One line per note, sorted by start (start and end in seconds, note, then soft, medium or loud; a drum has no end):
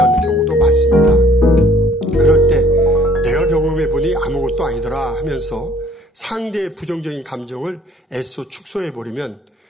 0.00 0.17 E2 loud
0.00 0.18 F#5 loud
0.17 0.60 D#2 medium
0.23 0.34 G#4 medium
0.51 1.91 A#4 medium
0.61 1.06 C#2 medium
0.91 1.06 D#3 medium
0.91 1.07 G#3 medium
0.91 1.07 C#4 medium
0.91 1.07 F#4 medium
0.91 1.07 A#4 medium
1.07 1.56 B1 medium
1.41 1.57 E3 medium
1.41 1.57 A#3 medium
1.41 1.57 D#4 medium
1.41 1.57 G#4 medium
1.41 1.57 B4 medium
1.57 1.90 G#1 medium
1.93 muted upright bass stroke soft
2.01 5.71 F#2 medium
2.07 5.77 F#3 medium
2.13 5.78 F#1 medium
2.13 5.83 E4 medium
2.13 5.80 A#4 medium
2.20 5.89 G#4 soft
2.26 5.96 A#4 medium
2.70 6.36 C#5 soft
2.77 6.43 E5 soft
2.86 6.52 G#5 soft
2.95 6.61 C#6 soft
3.05 6.70 E6 soft
3.15 6.81 G#6 soft
3.27 6.93 C#7 soft
3.40 7.05 E7 soft